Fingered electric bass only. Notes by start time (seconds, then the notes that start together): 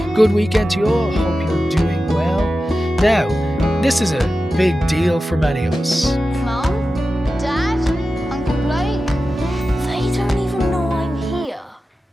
Already playing: F#2
0.25 F#2
0.86 D2
1.16 E2
1.77 F#2
2.07 E2
2.68 E2
3.29 D2
3.60 E2
4.21 F#2
4.52 E2
4.82 E2
5.00 F#2
5.31 E2
5.62 E2
5.74 E3
6.03 B1
6.65 C#2
6.95 B1
7.56 B1
8.17 A1
8.47 B1
9.08 C#2
9.38 B1
10.00 B1
10.61 C#2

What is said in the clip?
Good weekend to you all. Hope you're doing well. Now, this is a big deal for many of us. Mom? Dad? Uncle Blake? They don't even know I'm here.